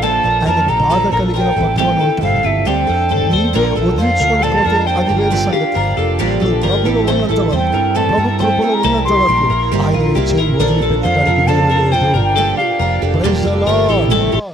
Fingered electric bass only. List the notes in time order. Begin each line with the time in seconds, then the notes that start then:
Already playing: A#1
0.24 A#1
0.47 F2
0.68 A#1
1.12 A#1
1.56 A1
2.22 G1
2.44 G1
2.66 D2
2.89 F2
3.11 G2
3.33 E2
3.55 A#1
3.77 A#1
3.99 F2
4.20 D2
4.65 F2
5.10 G1
5.76 G1
5.98 F1
6.19 A1
6.42 A#1
6.64 G1
6.85 A1
7.30 A1
7.52 E2
7.74 G2
8.17 G2
8.84 C2
9.28 A#1
9.50 A#1
9.72 G1
9.93 A#1
10.16 C2
10.37 A1
10.59 A#1
10.81 A#1
11.04 F2
11.26 F2
12.14 G1
12.80 F1
13.02 F1
13.24 E1
13.45 F1
13.67 G1
13.89 A1
14.33 A1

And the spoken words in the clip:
ఆయనకు బాధ కలిగిన పట్టుకొని ఉంటాడు. నీవే వదిలించుకొని పోతే అది వేరు సంగతి. నువ్వు ప్రభులో ఉన్నంత వరకు ప్రభు కృపలో ఉన్నంత వరకు ఆయన నీ చేయి వదిలిపెట్టడానికి వీలు లేదు. ప్రైజ్ ద లార్డ్